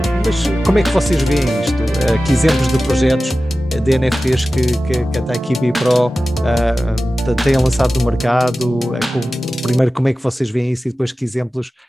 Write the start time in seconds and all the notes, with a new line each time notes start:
Already playing: D4 F4
0.04 A#1 A#2 F3 F4 A#4 F5, closed hi-hat
0.24 E3 F3 E4, closed hi-hat
0.45 A#3 D4 D5, closed hi-hat
0.65 A#1 F3 D4 F4, closed hi-hat
0.86 D4 D5, snare, clap, closed hi-hat
1.06 A#1 A#2, closed hi-hat
1.13 closed hi-hat
1.20 closed hi-hat
1.26 F3 F4, closed hi-hat
1.31 closed hi-hat
1.37 closed hi-hat
1.42 closed hi-hat
1.47 A#3 D4 D5, open hi-hat
1.67 C2 C3 D4 E4 G4 C5 D5 G5, closed hi-hat
1.88 E3 D4 D5, closed hi-hat
1.94 closed hi-hat
2.01 closed hi-hat
2.08 E3 G3 E4, closed hi-hat
2.28 C2 E3 C4 E4, open hi-hat
2.49 C4 C5, snare, clap, closed hi-hat
2.54 closed hi-hat
2.59 closed hi-hat
2.64 closed hi-hat
2.69 C3, closed hi-hat
2.74 closed hi-hat
2.79 D4 D5, closed hi-hat
2.85 closed hi-hat
2.89 C2 E3 C4 C5, closed hi-hat
3.10 G3, closed hi-hat
3.20 closed hi-hat
3.30 D2 D3, closed hi-hat
3.51 F3, closed hi-hat
3.71 A3, closed hi-hat
3.92 D4, closed hi-hat
4.12 snare, clap, closed hi-hat
4.17 closed hi-hat
4.22 closed hi-hat
4.27 closed hi-hat
4.33 D2 D3, closed hi-hat
4.39 closed hi-hat
4.46 closed hi-hat
4.53 D2 F3, closed hi-hat
4.58 closed hi-hat
4.63 closed hi-hat
4.68 closed hi-hat
4.73 A3, closed hi-hat
4.94 D3, closed hi-hat
5.14 F3, closed hi-hat
5.34 A3, closed hi-hat
5.55 D4, closed hi-hat
5.75 snare, clap, closed hi-hat
5.80 closed hi-hat
5.86 closed hi-hat
5.91 closed hi-hat
5.96 D3, closed hi-hat
6.16 D2 F3, closed hi-hat
6.26 closed hi-hat
6.37 D2 A3, closed hi-hat
6.57 A#1 A#2, closed hi-hat
6.77 F3, closed hi-hat
6.98 A#3, closed hi-hat
7.18 D4, closed hi-hat
7.39 snare, clap, closed hi-hat
7.44 closed hi-hat
7.49 closed hi-hat
7.54 closed hi-hat
7.59 A#1 A#2, closed hi-hat
7.66 closed hi-hat
7.73 closed hi-hat
7.79 A#1 F3, closed hi-hat
7.85 closed hi-hat
7.90 closed hi-hat
7.95 closed hi-hat
8.00 A#3, closed hi-hat
8.20 C3, closed hi-hat
8.41 E3, closed hi-hat
8.48 closed hi-hat
8.54 closed hi-hat
8.61 G3, closed hi-hat
8.81 C4, closed hi-hat
9.02 snare, clap, closed hi-hat
9.22 C3, closed hi-hat
9.33 closed hi-hat
9.43 E3, closed hi-hat
9.48 closed hi-hat
9.53 closed hi-hat
9.58 closed hi-hat
9.63 G3, closed hi-hat
9.68 closed hi-hat
9.73 closed hi-hat